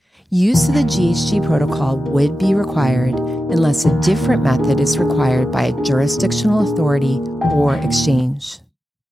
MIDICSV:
0, 0, Header, 1, 2, 480
1, 0, Start_track
1, 0, Key_signature, -3, "major"
1, 0, Tempo, 774194
1, 327, Time_signature, 9, 3, 24, 8
1, 802, Tempo, 727273
1, 2722, Tempo, 762389
1, 3202, Tempo, 790514
1, 3682, Tempo, 846262
1, 4642, Tempo, 795756
1, 5100, End_track
2, 0, Start_track
2, 0, Title_t, "Felt piano"
2, 0, Program_c, 0, 0
2, 334, Note_on_c, 0, 39, 45
2, 435, Control_c, 0, 64, 127
2, 576, Note_on_c, 0, 46, 36
2, 815, Note_on_c, 0, 63, 35
2, 818, Note_on_c, 0, 67, 37
2, 955, Note_off_c, 0, 46, 0
2, 1030, Note_off_c, 0, 63, 0
2, 1032, Note_off_c, 0, 67, 0
2, 1059, Note_on_c, 0, 63, 38
2, 1062, Note_on_c, 0, 67, 41
2, 1274, Note_off_c, 0, 63, 0
2, 1276, Note_off_c, 0, 67, 0
2, 1305, Note_on_c, 0, 58, 39
2, 1549, Note_on_c, 0, 63, 38
2, 1551, Note_on_c, 0, 67, 40
2, 1688, Note_off_c, 0, 58, 0
2, 1759, Note_off_c, 0, 63, 0
2, 1760, Note_off_c, 0, 67, 0
2, 1786, Note_on_c, 0, 46, 42
2, 2012, Note_on_c, 0, 63, 39
2, 2015, Note_on_c, 0, 67, 46
2, 2154, Note_off_c, 0, 46, 0
2, 2222, Note_off_c, 0, 63, 0
2, 2223, Note_off_c, 0, 67, 0
2, 2253, Note_on_c, 0, 58, 45
2, 2459, Note_off_c, 0, 39, 0
2, 2485, Note_off_c, 0, 58, 0
2, 2486, Note_on_c, 0, 39, 53
2, 2492, Control_c, 0, 64, 0
2, 2589, Control_c, 0, 64, 127
2, 2726, Note_on_c, 0, 46, 43
2, 2964, Note_on_c, 0, 62, 40
2, 2967, Note_on_c, 0, 68, 44
2, 3107, Note_off_c, 0, 46, 0
2, 3181, Note_off_c, 0, 62, 0
2, 3182, Note_off_c, 0, 68, 0
2, 3211, Note_on_c, 0, 62, 44
2, 3213, Note_on_c, 0, 68, 49
2, 3421, Note_off_c, 0, 62, 0
2, 3422, Note_off_c, 0, 68, 0
2, 3445, Note_on_c, 0, 58, 41
2, 3692, Note_on_c, 0, 62, 37
2, 3694, Note_on_c, 0, 68, 40
2, 3823, Note_off_c, 0, 58, 0
2, 3896, Note_off_c, 0, 62, 0
2, 3898, Note_off_c, 0, 68, 0
2, 3918, Note_on_c, 0, 46, 41
2, 4156, Note_on_c, 0, 62, 35
2, 4159, Note_on_c, 0, 68, 38
2, 4304, Note_off_c, 0, 46, 0
2, 4382, Note_off_c, 0, 62, 0
2, 4383, Note_off_c, 0, 68, 0
2, 4405, Note_on_c, 0, 58, 36
2, 4622, Note_off_c, 0, 39, 0
2, 4622, Note_on_c, 0, 79, 58
2, 4638, Note_on_c, 0, 39, 41
2, 4643, Note_off_c, 0, 58, 0
2, 4654, Control_c, 0, 64, 0
2, 4768, Control_c, 0, 64, 127
2, 4877, Note_on_c, 0, 46, 36
2, 5100, Note_off_c, 0, 39, 0
2, 5100, Note_off_c, 0, 46, 0
2, 5100, Note_off_c, 0, 79, 0
2, 5100, End_track
0, 0, End_of_file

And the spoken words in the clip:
Use of the GHG protocol would be required unless a different method is required by a jurisdictional authority or exchange.